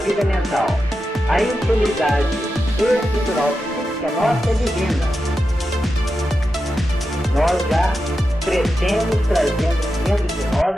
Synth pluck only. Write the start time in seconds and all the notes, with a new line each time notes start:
0.10 C5
0.33 D5
0.68 D5
0.92 E5
1.27 D5
1.62 C5
1.97 C5
2.21 D5
2.56 D5
2.79 E5
3.14 D5
4.43 D5
4.67 E5
5.02 D5
5.37 C5
5.72 C5
5.96 D5
6.31 D5
6.54 E5
6.89 D5
7.24 C5
7.60 C5
7.83 D5
8.18 D5
8.42 E5
8.77 D5
9.12 C5
9.47 C5
9.71 D5
10.06 D5
10.29 E5